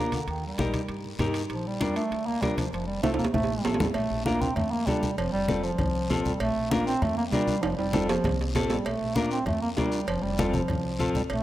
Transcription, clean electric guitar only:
Already playing: D4 F4
0.00 A#4
0.59 D#4 G4 A#4
1.20 D#4 G4 A#4
1.80 D4 F4 A#4
2.43 D4 F4 A#4
3.03 C4 F4 A4
3.65 C4 F4 A4
4.26 D4 F4 A#4
4.88 D4 F4 A4
5.48 C4 F4 A4
6.10 C4 F4 A4
6.72 D4 F4 A#4
7.33 D4 F4 A#4
7.93 C4 F4 A4
8.55 C4 F4 A4
9.16 D4 F4 A#4
9.77 D4 F4 A#4
10.38 C4 F4 A4
10.99 C4 F4 A4

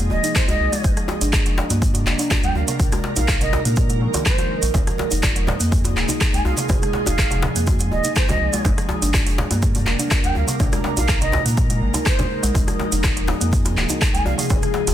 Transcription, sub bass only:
Already playing: F2
0.11 D#1
0.48 C2
0.60 C2
0.84 G1
1.21 G1
1.46 F1
1.70 G2
2.06 F1
2.43 D2
2.55 D2
2.80 A#1
3.17 A#1
3.41 G#1
3.65 A#2
4.62 A#1
4.75 F1
5.12 F1
5.36 D#1
5.60 F2
5.96 D#1
6.34 C2
6.45 C2
6.70 F1
7.07 F1
7.31 D#1
7.56 F2
7.92 D#1
8.29 C2
8.41 C2
8.65 G1
9.02 G1
9.26 F1
9.51 G2
9.87 F1
10.24 D2
10.36 D2
10.60 A#1
10.97 A#1
11.21 G#1
11.46 A#2
11.82 G#1
12.43 A#1
12.55 F1
12.92 F1
13.17 D#1
13.41 F2
13.77 D#1
14.14 C2
14.26 C2
14.50 F1
14.87 F1

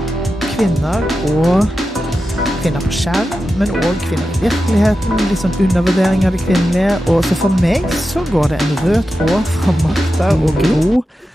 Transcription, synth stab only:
1.02 G3 E4 B4
1.95 G3 E4 B4
2.38 G3 E4 B4
3.74 G3 E4 B4
5.11 G3 E4 B4
6.47 G3 E4 B4
7.41 G3 E4 B4
7.83 G3 E4 B4
9.20 G3 E4 B4
10.56 G3 E4 B4

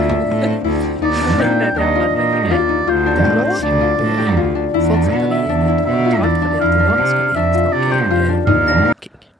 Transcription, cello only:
Already playing: D2
0.28 A2
0.65 D2
1.01 D#2
1.38 A#2
1.76 D#2
2.13 A#2
2.51 D#2
2.89 D2
3.25 A2
3.63 D2
4.01 A2
4.38 D2
4.74 E2
5.13 B2
5.49 E2
5.86 B2
6.24 E2
6.61 F2
6.99 C3
7.35 F2
7.72 C3
8.09 F2
8.47 D#2
8.84 A#2

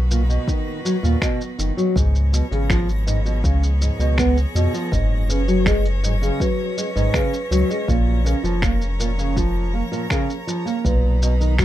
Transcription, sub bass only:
Already playing: B1
1.03 D#2
1.59 F#1
1.96 C#2
2.51 G#1
3.44 C#2
3.99 C#2
4.55 F2
4.92 F#1
6.96 G#1
7.51 C#2
7.88 A#1
8.43 F1
10.85 B1

